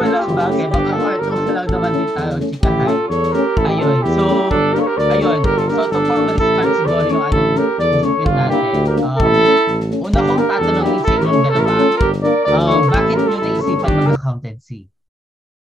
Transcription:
Already playing: trumpet A4
0.03 euphonium A3 C#4, alto saxophone F4, snare
0.19 trumpet G4
0.26 tuba F#1, alto saxophone E4, snare
0.39 snare
0.48 euphonium A3 C#4, snare
0.70 tuba G1, trumpet G4, kick
0.75 alto saxophone D4
0.93 euphonium A#3, trumpet A4
0.98 euphonium D4, alto saxophone F4, snare
1.19 tuba G1, alto saxophone G4, trumpet A#4, snare
1.31 alto saxophone F4, trumpet A4, snare
1.45 euphonium A#3 D4, snare
1.67 tuba A1, alto saxophone E4, trumpet A4, kick
1.83 snare
1.92 euphonium A3 C#4, snare
2.06 snare
2.16 tuba E2, snare
2.30 snare
2.39 euphonium A3 C#4, snare
2.52 snare
2.61 tuba A1, alto saxophone E4, trumpet G4, kick
2.85 euphonium A3 C#4, alto saxophone F4, trumpet A4, snare
3.09 tuba E2, alto saxophone A4, trumpet C#5, snare
3.23 snare
3.32 euphonium A3 C#4, alto saxophone G4, trumpet A#4, snare
3.57 tuba A1, alto saxophone E4, trumpet A4, kick
3.68 alto saxophone E4, trumpet G4
3.79 euphonium A3 C#4, alto saxophone F4, trumpet A4, snare
4.02 tuba E2, alto saxophone E4, trumpet G4, snare
4.18 snare
4.28 euphonium A3 C#4, snare
4.50 tuba G1, alto saxophone D4, trumpet A4, kick
4.74 euphonium A#3 D4, alto saxophone G4, trumpet A#4, snare
4.80 alto saxophone A4, trumpet C#5
4.87 alto saxophone G4, trumpet A#4
4.97 tuba D2, alto saxophone A#4, trumpet D5, snare
5.09 snare
5.20 euphonium A#3 D4, alto saxophone A4, trumpet C#5, snare
5.44 tuba G1, alto saxophone G4, trumpet A#4, kick
5.57 alto saxophone F4, trumpet A4, snare
5.68 euphonium A#3 D4, alto saxophone G4, trumpet A#4, snare
5.81 snare
5.90 tuba G1, alto saxophone D4, trumpet A4, snare
6.04 snare
6.15 tuba A1, euphonium A#3 D4, snare
6.27 snare
6.38 tuba A1, alto saxophone E4, trumpet A4, kick
6.61 euphonium A3 C#4, alto saxophone G4, trumpet A#4, snare
6.85 tuba E2, alto saxophone A4, trumpet D5, snare
6.99 snare
7.08 euphonium A3 C#4, alto saxophone A4, trumpet C#5, snare
7.32 tuba A1, alto saxophone E4, trumpet A4, kick
7.55 euphonium A3 C#4, alto saxophone G4, trumpet A#4, snare
7.78 tuba E2, trumpet D5, snare
7.83 alto saxophone A4
7.91 snare
8.02 euphonium A3 C#4, trumpet C#5, snare
8.06 alto saxophone A4
8.25 tuba G1, trumpet F4, kick
8.29 alto saxophone D4
8.49 euphonium A#3 D4, alto saxophone E4, trumpet G4, snare
8.72 tuba D2, snare
8.84 trumpet A#4, snare
8.89 alto saxophone G4
8.96 euphonium A#3 D4, snare
9.18 tuba A1, trumpet A4, kick
9.22 alto saxophone E4
9.33 snare
9.44 euphonium A3 C#4, snare
9.56 snare
9.67 tuba A1, snare
9.80 snare
9.90 euphonium A3 C#4, snare
10.03 snare
10.12 tuba G1, alto saxophone D4, trumpet G4, kick
10.26 snare
10.36 euphonium A#3 D4, alto saxophone G4, trumpet A#4, snare
10.59 tuba E2, alto saxophone D4, trumpet A4, snare
10.73 snare
10.82 euphonium A#3 D4, alto saxophone E4, trumpet G4, snare
10.97 snare
11.04 tuba A1, alto saxophone E4, trumpet A4
11.08 kick
11.17 trumpet A#4, snare
11.21 alto saxophone G4, trumpet C#5
11.31 euphonium A3 C#4, alto saxophone A4, snare
11.49 trumpet A4
11.54 tuba A1, alto saxophone E4, snare
11.59 trumpet A#4
11.65 alto saxophone F4 G4, trumpet A4, snare
11.77 euphonium A3 C#4, snare
11.90 snare
11.97 alto saxophone G4, trumpet A#4, kick
12.02 tuba G1
12.13 snare
12.22 euphonium A#3 D4, alto saxophone A#4, trumpet D5, snare
12.45 tuba D2, alto saxophone A#4, trumpet D5, snare
12.59 snare
12.67 alto saxophone A4, trumpet C#5, snare
12.71 euphonium A#3 D4
12.82 snare
12.89 trumpet A4
12.94 tuba A1, alto saxophone E4, kick
13.14 euphonium C#4, alto saxophone G4, trumpet A#4, snare
13.19 euphonium A3
13.27 alto saxophone F4, trumpet A4, snare
13.37 alto saxophone E4, trumpet A4
13.41 tuba A1, snare
13.54 snare
13.60 alto saxophone A4, trumpet C#5
13.64 tuba G1, euphonium A3 C#4, snare
13.78 snare
13.83 alto saxophone D4, trumpet G4
13.88 tuba G1, kick
14.00 snare
14.06 euphonium A#3, alto saxophone G4, trumpet A#4
14.11 euphonium D4, snare

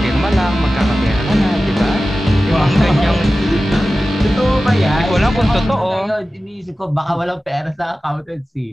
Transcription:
Already playing: distorted electric guitar C3 G3, transistor combo organ E4 G4 C5
0.09 sub bass C2, distorted electric guitar C4
0.14 distorted electric guitar G3
0.32 sub bass C2, kick, snare, open hi-hat
0.58 sub bass A#1
0.81 sub bass C2, distorted electric guitar C3 G3, snare, open hi-hat
0.86 distorted electric guitar C4
1.04 sub bass G1, distorted electric guitar D3 G3, transistor combo organ D4 G4 A#4, kick
1.10 distorted electric guitar G2
1.30 sub bass G1, distorted electric guitar G2 D3, snare, open hi-hat
1.35 distorted electric guitar G3
1.55 sub bass G1, distorted electric guitar G3
1.59 distorted electric guitar D3
1.77 distorted electric guitar G2, snare, open hi-hat
1.81 sub bass G1, distorted electric guitar D3 G3
2.02 sub bass G1, distorted electric guitar G3
2.07 distorted electric guitar D3
2.27 sub bass G2, kick, snare, open hi-hat
2.51 sub bass G1
2.75 sub bass A#1, distorted electric guitar G2 D3, snare, open hi-hat
2.80 distorted electric guitar G3
3.00 sub bass A#1, distorted electric guitar G3
3.05 distorted electric guitar D3
3.24 sub bass G1, distorted electric guitar G2 D3, kick, snare, open hi-hat
3.28 distorted electric guitar G3
3.48 sub bass G1, distorted electric guitar G3
3.53 distorted electric guitar D3
3.70 sub bass F1, distorted electric guitar G2, snare, open hi-hat
3.75 distorted electric guitar D3 G3
3.95 sub bass G1, distorted electric guitar G3
4.01 distorted electric guitar D3
4.20 sub bass G1, kick, snare, open hi-hat
4.45 sub bass F1, kick
4.67 sub bass G2, distorted electric guitar G2 D3, snare, open hi-hat
4.73 distorted electric guitar G3
4.92 sub bass F1, distorted electric guitar G3
4.97 distorted electric guitar D3
5.16 sub bass D1, distorted electric guitar D2 A2 D3, transistor combo organ D4 F4 A4, kick, snare
5.41 sub bass D1, distorted electric guitar D2 A2 D3, kick, crash

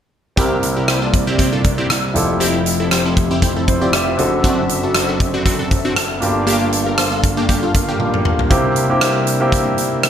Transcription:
0.36 grand piano C2 C3 C4 E4 G4 A#4, analog synth pad C3 G3 A#3 E4 D5, analog polysynth C4 E4 G4, kick, closed hi-hat
0.63 closed hi-hat
0.77 analog polysynth E4 G4 A#4
0.88 analog polysynth E4 G4 C5, cross-stick, closed hi-hat
1.02 analog polysynth D4 F4 A4
1.13 kick, closed hi-hat
1.27 analog polysynth C4 E4 G4
1.38 analog polysynth C4 E4 G4, kick, closed hi-hat
1.52 analog polysynth D4 F4 A4
1.64 kick, closed hi-hat
1.78 analog polysynth C4 E4 G4
1.90 cross-stick, closed hi-hat
2.14 grand piano F1 F2 E4 F4 G4 A4, analog synth pad F2 F3 A3 G4 E5, closed hi-hat
2.40 analog polysynth C4 E4 G4, closed hi-hat
2.66 closed hi-hat
2.80 analog polysynth C4 E4 A4
2.91 analog polysynth G4 A4 C5, cross-stick, closed hi-hat
3.05 analog polysynth C4 E4 A4
3.17 kick, closed hi-hat
3.31 analog polysynth C4 E4 G4
3.42 analog polysynth C4 E4 G4, kick, closed hi-hat
3.56 analog polysynth C4 E4 A4
3.68 grand piano E4 C5, kick, closed hi-hat
3.81 analog polysynth C4 E4 G4, grand piano F4 D5
3.92 grand piano G4 E5, cross-stick, closed hi-hat
4.07 grand piano E4 C5
4.17 grand piano F#1 F#2 C4 D4 F#4 A4, analog synth pad F#2 F#3 C4 A4, closed hi-hat
4.44 analog polysynth C4 D4 F#4, kick, closed hi-hat
4.69 closed hi-hat
4.83 analog polysynth D4 F#4 A4
4.95 analog polysynth F#4 A4 C5, cross-stick, closed hi-hat
5.09 analog polysynth D4 F#4 A4
5.20 kick, closed hi-hat
5.34 analog polysynth C4 D4 F#4
5.45 analog polysynth C4 D4 F#4, kick, closed hi-hat
5.59 analog polysynth D4 F#4 A4
5.71 kick, closed hi-hat
5.85 analog polysynth C4 D4 F#4
5.96 cross-stick, closed hi-hat
6.20 grand piano G1 G2 A#3 D4 F4 G4, analog synth pad G2 G3 A#3 F5, closed hi-hat
6.47 analog polysynth A#3 D4 G4, closed hi-hat
6.72 closed hi-hat
6.86 analog polysynth F4 G4 A#4
6.98 analog polysynth F4 A4 C5, cross-stick, closed hi-hat
7.12 analog polysynth D4 F4 A4
7.23 kick, closed hi-hat
7.37 analog polysynth A#3 D4 G4
7.49 analog polysynth A#3 D4 G4, kick, closed hi-hat
7.63 analog polysynth D4 F4 A4
7.74 kick, closed hi-hat
7.88 analog polysynth A#3 D4 G4
7.99 grand piano A#3 D4 F4 G4, high tom
8.14 mid tom
8.25 mid tom
8.39 floor tom
8.50 analog synth pad C3 G3 A#3 D4 E5, grand piano C3 A#3 C4 E4 G4, kick, closed hi-hat
8.76 closed hi-hat
8.90 grand piano A#3 C4 E4 G4
9.01 cross-stick, closed hi-hat
9.27 closed hi-hat
9.40 grand piano A#3 C4 E4 G4
9.52 kick, closed hi-hat
9.78 closed hi-hat
10.03 cross-stick, closed hi-hat

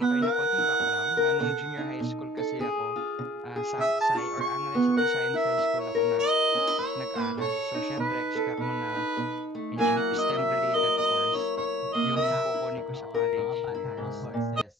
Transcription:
Already playing: steel-string acoustic guitar C#3 F4 B4
0.00 steel-string acoustic guitar B3, harmonica F#5
0.21 steel-string acoustic guitar F#2 A#4, harmonica F#5
0.58 steel-string acoustic guitar E4
0.80 steel-string acoustic guitar F#2
1.17 steel-string acoustic guitar A#4
1.40 steel-string acoustic guitar B2 A4
1.77 steel-string acoustic guitar D#4
2.00 steel-string acoustic guitar B2
2.37 steel-string acoustic guitar A4
2.59 steel-string acoustic guitar C#3 G#4
2.96 steel-string acoustic guitar F4
3.19 steel-string acoustic guitar C#3
3.56 steel-string acoustic guitar G#4
3.78 steel-string acoustic guitar C#3, harmonica E5
4.01 harmonica A5
4.15 steel-string acoustic guitar F4
4.19 harmonica C#6
4.37 steel-string acoustic guitar C#3, harmonica C#6
4.75 steel-string acoustic guitar B3
4.96 steel-string acoustic guitar F#2 A#4, harmonica F#5
5.34 steel-string acoustic guitar E4, harmonica E5
5.57 steel-string acoustic guitar F#2
5.79 harmonica C#5
5.95 steel-string acoustic guitar A#4
6.18 steel-string acoustic guitar F#2, harmonica D#5
6.55 steel-string acoustic guitar C#4
6.67 steel-string acoustic guitar E4
6.78 steel-string acoustic guitar F#2, harmonica C#5
7.15 steel-string acoustic guitar A#3
7.22 harmonica B4
7.37 steel-string acoustic guitar B2 A4, harmonica C#5
7.74 steel-string acoustic guitar D#4
7.97 steel-string acoustic guitar B2, harmonica B4
8.35 steel-string acoustic guitar A4
8.57 steel-string acoustic guitar B2, harmonica B4
8.95 steel-string acoustic guitar D#4
9.17 steel-string acoustic guitar B2
9.55 steel-string acoustic guitar A3
9.78 steel-string acoustic guitar F#2 F#3 A#3 E4 A#4, harmonica G#5
9.97 harmonica F#5
10.15 steel-string acoustic guitar E4
10.19 harmonica D#5
10.32 harmonica D#5
10.37 steel-string acoustic guitar F#2, harmonica E5
10.75 steel-string acoustic guitar A#4, harmonica D#5
10.97 steel-string acoustic guitar F#2, harmonica D#5
11.35 steel-string acoustic guitar E4, harmonica C#5
11.57 steel-string acoustic guitar F#2, harmonica C#5
11.93 steel-string acoustic guitar A#3, harmonica D#5
12.17 steel-string acoustic guitar F#2 A#4, harmonica E5
12.54 steel-string acoustic guitar E4
12.77 steel-string acoustic guitar F#2
13.14 steel-string acoustic guitar A#4
13.38 steel-string acoustic guitar F#2
13.75 steel-string acoustic guitar E4
13.97 steel-string acoustic guitar G#2
14.34 steel-string acoustic guitar A#2
14.57 harmonica D#5

